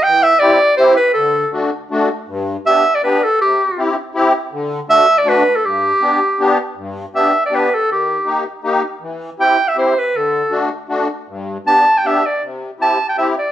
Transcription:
<<
  \new Staff \with { instrumentName = "Clarinet" } { \time 3/4 \key g \major \tempo 4 = 160 g''8 e''8 d''4 c''8 b'8 | a'4 r2 | r4 e''8. d''16 b'8 a'8 | g'4. r4. |
r4 e''8. d''16 b'8. a'16 | g'2~ g'8 r8 | r4 e''8. d''16 b'8 a'8 | g'4. r4. |
r4 g''8. e''16 c''8 b'8 | a'4. r4. | r4 a''8. g''16 e''8 d''8 | r4 a''8. g''16 e''8 d''8 | }
  \new Staff \with { instrumentName = "Accordion" } { \time 3/4 \key g \major e4 <c' e' g'>8 r8 <c' e' g'>8 r8 | d4 <a d' fis'>8 r8 <a d' fis'>8 r8 | g,4 <b d' g'>8 r8 <b d' g'>8 r8 | c4 <c' e' g'>8 r8 <c' e' g'>8 r8 |
d4 <a d' fis'>8 r8 <a d' fis'>8 r8 | g,4 <b d' g'>8 r8 <b d' g'>8 r8 | g,4 <b d' g'>8 r8 <b d' g'>8 r8 | ees4 <bes ees' g'>8 r8 <bes ees' g'>8 r8 |
e4 <c' e' g'>8 r8 <c' e' g'>8 r8 | d4 <a d' fis'>8 r8 <a d' fis'>8 r8 | g,4 <b d' g'>8 r8 <b d' g'>8 r8 | c4 <c' e' g'>8 r8 <c' e' g'>8 r8 | }
>>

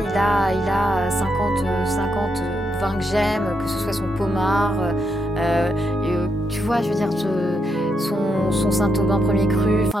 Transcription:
<<
  \new Staff \with { instrumentName = "Pipe organ" } { \time 4/4 \key cis \minor \tempo 4 = 73 <a' fis'' a''>4. <b' b''>8 <a' fis'' a''>4. <fis' fis''>8 | <e' cis'' e''>4 <dis' gis' dis''>2~ <dis' gis' dis''>8 r8 | gis'4~ gis'16 b'16 cis''16 a'16 bis'4. dis''8 | }
  \new Staff \with { instrumentName = "Pipe organ" } { \clef bass \time 4/4 \key cis \minor << { fis,16 cis'16 a16 cis'16 a16 cis'16 cis16 cis'16 fis16 cis'16 a16 cis'16 a16 cis'16 cis16 cis'16 | gis,16 cis'16 gis16 cis'16 gis16 cis'16 gis16 cis'16 gis,16 dis16 bis16 dis16 bis16 gis16 dis16 gis16 | <cis e gis cis'>2 <gis, fis gis dis'>2 | } \\ { fis,,1 | gis,,2 gis,,2 | r2 gis,,2 | } >> }
>>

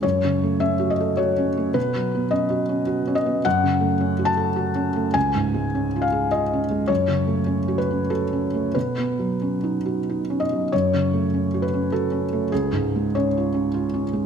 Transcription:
\new Staff \with { instrumentName = "Felt piano" } { \time 3/4 \key fis \dorian \tempo 4 = 103 << { cis''4 e''8 dis''8 cis''4 | b'4 dis''4. dis''8 | fis''4. a''4. | gis''4. eis''8 dis''8 r8 |
cis''4. b'8 a'4 | b'2~ b'8 dis''8 | cis''4. b'8 a'4 | gis'4 cis''4. r8 | } \\ { \tuplet 3/2 { fis,8 cis8 a8 cis'8 fis'8 a'8 fis'8 cis'8 a8 } | \tuplet 3/2 { b,8 fis8 b8 cis'8 fis'8 cis'8 fis'8 cis'8 b8 } | \tuplet 3/2 { fis,8 cis8 a8 cis'8 fis'8 a'8 fis'8 cis'8 a8 } | \tuplet 3/2 { cis,8 gis,8 gis8 cis'8 eis'8 gis'8 eis'8 cis'8 gis8 } |
\tuplet 3/2 { fis,8 cis8 a8 cis'8 fis'8 cis'8 fis'8 cis'8 a8 } | \tuplet 3/2 { b,8 b8 fis8 cis'8 dis'8 fis'8 dis'8 cis'8 fis8 } | \tuplet 3/2 { fis,8 cis8 a8 cis'8 fis'8 cis'8 fis'8 cis'8 a8 } | \tuplet 3/2 { cis,8 gis,8 gis8 cis'8 eis'8 cis'8 eis'8 cis'8 gis8 } | } >> }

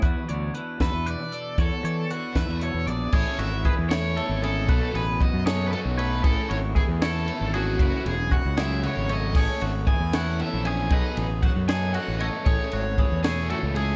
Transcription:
<<
  \new Staff \with { instrumentName = "Overdriven electric guitar" } { \time 6/8 \key e \mixolydian \tempo 4. = 77 r4. b'8 d''4 | a'4 fis''8 e''8 cis''8 d''8 | \key a \lydian cis''8 e''8 b'8 cis''4 a'8~ | a'8 b'8 dis''8 cis''16. b'32 a'8 b'8 |
a'8 cis''8 gis'8 a'4 fis'8~ | fis'8 gis'8 fis''8 e''8 cis''8 dis''8 | cis''8 r8 gis''8 fis''8 e''8 gis''8 | dis''8 r8 fis''8 gis''8 fis''8 dis''8 |
cis''4. gis'8 fis'8 gis'8 | }
  \new Staff \with { instrumentName = "Clean electric guitar" } { \time 6/8 \key e \mixolydian b'8 cis''8 b'8 a'8 b'8 a'8 | cis''8 cis''8 fis'8 b'8 a'8 gis'8 | \key a \lydian gis'8 fis'8 gis'8 cis''8 a'8 gis'8 | b'8 gis'8 fis'8 gis'8 fis'8 cis''8 |
gis'8 fis'8 gis'8 cis''8 a'8 gis'8 | b'8 gis'8 fis'8 gis'8 fis'8 cis''8 | gis'8 fis'8 gis'8 cis''8 a'8 gis'8 | b'8 gis'8 fis'8 gis'8 fis'8 cis''8 |
gis'8 fis'8 gis'8 cis''8 a'8 gis'8 | }
  \new Staff \with { instrumentName = "Overdriven electric guitar" } { \time 6/8 \key e \mixolydian r2. | r2. | \key a \lydian <a cis' e' a'>8 r4 <a cis' e' a'>8 <a cis' e' a'>8 <a cis' e' a'>8 | <fis b dis' a'>8 r4 <fis b dis' a'>8 <fis b dis' a'>8 <fis b dis' a'>8 |
<a cis' e' a'>8 r4 <a cis' e' a'>8 <a cis' e' a'>8 <a cis' e' a'>8 | <fis a cis' fis'>8 r4 <fis a cis' fis'>8 <fis a cis' fis'>8 <fis a cis' fis'>8 | <a cis' e' a'>8 r4 <a cis' e' a'>8 <a cis' e' a'>8 <a cis' e' a'>8 | <fis b dis' a'>8 r4 <fis b dis' a'>8 <fis b dis' a'>8 <fis b dis' a'>8 |
<a cis' e' a'>8 r4 <a cis' e' a'>8 <a cis' e' a'>8 <a cis' e' a'>8 | }
  \new Staff \with { instrumentName = "Clean electric guitar" } { \clef bass \time 6/8 \key e \mixolydian << { fis'8 d'4 fis'4 d'8 | fis'8 d'4 e'16 fis'8. d'8 | \key a \lydian e'4. e'4 cis'8 | fis'4. cis'4 a8 |
e'4. e'4 cis'8 | e'4. e'4 a8~ | a4. e'4 cis'8 | gis'4. cis'4 a8~ |
a2. | } \\ { <e, e>4 e4 b,4 | e,4 e4 b,4 | r4 e4 e,4 | b,4 fis4 fis,4 |
r4 e4 e,4 | fis,4 fis4 cis4 | r4 e4 e,4 | b,4 fis4 fis,4 |
r4 e8 b,8 a,8 gis,8 | } >> }
  \new Staff \with { instrumentName = "Fingered electric bass" } { \clef bass \time 6/8 \key e \mixolydian e,16 r16 d,8 r8 e,16 e,8 r8. | e,16 r16 e8 r8 e,16 e,8 e,16 bes,,8 | \key a \lydian a,,16 r16 gis,,8. e,4 gis,,8. | b,,16 r16 a,,8. fis,4 b,,8. |
a,,16 r16 gis,,8. e,4 gis,,8. | fis,,16 r16 e,,8. cis,4 gis,,8. | a,,16 r16 gis,,8. e,4 bes,,8. | b,,16 r16 a,,8. fis,4 a,,8 r16 |
a,,16 r16 gis,,8. e,4 cis,8. | }
  \new DrumStaff \with { instrumentName = "Drums" } \drummode { \time 6/8 <hh bd>8 hh8 hh8 <hh bd sn>8 hh8 hh8 | <hh bd>8 hh8 hh8 <hh bd sn>8 hh8 hh8 | <cymc bd>8 cymr8 <bd cymr>8 <cymr sn>8 cymr8 cymr8 | <bd cymr>8 cymr8 <bd cymr>8 <cymr sn>8 cymr8 cymr8 |
<bd cymr>8 cymr8 <bd cymr>8 <cymr sn>8 cymr8 cymr8 | <bd cymr>8 cymr8 <bd cymr>8 <cymr sn>8 cymr8 cymr8 | <cymc bd>8 cymr8 <bd cymr>8 <cymr sn>8 cymr8 cymr8 | <bd cymr>8 cymr8 <bd cymr>8 <cymr sn>8 cymr8 cymr8 |
<bd cymr>8 cymr8 <bd cymr>8 <cymr sn>8 cymr8 cymr8 | }
>>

